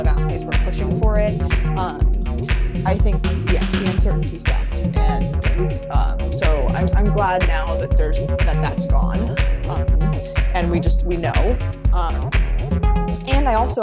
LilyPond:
<<
  \new Staff \with { instrumentName = "Synth pluck" } { \time 4/4 \key ees \minor \tempo 4 = 122 r1 | r1 | r2 aes'16 aes'16 r4. | r1 |
r1 | r1 | r2 aes'16 aes'16 r4. | }
  \new Staff \with { instrumentName = "Analog synth pad" } { \time 4/4 \key ees \minor << { f''1~ | f''1 | des''1~ | des''1~ |
des''1~ | des''1 | aes'1 | } \\ { <ees bes ges'>1~ | <ees bes ges'>1~ | <ees bes ges'>1~ | <ees bes ges'>1~ |
<ees bes ges'>1~ | <ees bes ges'>1~ | <ees bes ges'>1 | } >> }
  \new Staff \with { instrumentName = "Acid bass" } { \clef bass \time 4/4 \key ees \minor ees,16 ees16 ees,16 r16 ees,,16 r16 des,16 ees16 ees,,8 ees16 ees,16 ees,16 ees16 ees,16 r16 | ees,,16 r16 des,16 ees16 ees,,8 ees16 ees,16 ees,16 ees16 ees,16 bes,16 ges,16 r16 ees,16 bes,16 | ees,16 ees16 ees,16 r16 ees,,16 r16 des,16 ees16 ees,,8 ees16 ees,16 ees,16 ees16 ees,16 r16 | ees,,16 r16 des,16 ees16 ees,,8 ees16 ees,16 ees,16 ees16 ees,16 r16 ees,,16 r16 des,16 ees16 |
ees,,8 ees16 ees,16 ees,16 ees16 ees,16 r16 ees,,16 r16 des,16 ees16 ees,,8 ees16 ees,16 | ees,16 ees16 ees,16 r16 ees,,16 r16 des,16 ees16 ees,,16 r16 ees,,16 bes,16 ges,16 des,16 ges,16 r16 | ees,,16 r16 des,16 ees16 ees,,8 ees16 ees,16 ees,16 ees,,16 ees,16 r16 ees,,16 r16 des,16 ees16 | }
  \new DrumStaff \with { instrumentName = "Drums" } \drummode { \time 4/4 <hh bd>16 hh16 hho16 hh16 <hc hh bd>16 hho16 hho16 <cgl hh>16 <hh bd>16 <cgl hh>16 <cgl hho>16 hh16 <hc hh bd>8 hho16 hh16 | <hh bd>16 hh16 hho16 hh16 <hc hh bd>16 hh16 <cgl hho>16 <cgl hh>16 <hh bd>16 hho16 <hho sn>16 hh16 <hc hh bd sn>16 <hh sn>16 <hho sn>16 <hh sn>16 | <hh bd>16 hh16 hho16 hh16 <hc hh bd>16 hho16 hho16 <cgl hh>16 <hh bd>16 <cgl hh>16 <cgl hho>16 hh16 <hc hh bd>8 hho16 hh16 | <hh bd>16 hh16 hho16 hh16 <hc hh bd>16 hh16 <cgl hho>16 <cgl hh>16 <hh bd>16 hh16 hho16 hh16 <hc hh bd>16 hh16 hho16 hh16 |
<hh bd>16 hh16 hho16 hh16 <hc hh bd>16 hho16 hho16 <cgl hh>16 <hh bd>16 <cgl hh>16 <cgl hho>16 hh16 <hc hh bd>8 hho16 hh16 | <hh bd>16 hh16 hho16 hh16 <hc hh bd>16 hh16 <cgl hho>16 <cgl hh>16 <hh bd>16 hh16 hho16 hh16 <hc hh bd>16 hh16 hho16 hh16 | <hh bd>16 hh16 hho16 hh16 <hc hh bd>16 hho16 hho16 <cgl hh>16 <hh bd>16 <cgl hh>16 <cgl hho>16 hh16 <hc hh bd>8 hho16 hh16 | }
>>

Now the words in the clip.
of athletes were pushing for it. Um, I think yes, the uncertainty sucked, and we. Um, so I'm I'm glad now that there's that that's gone, um, and we just we know. Um, and I also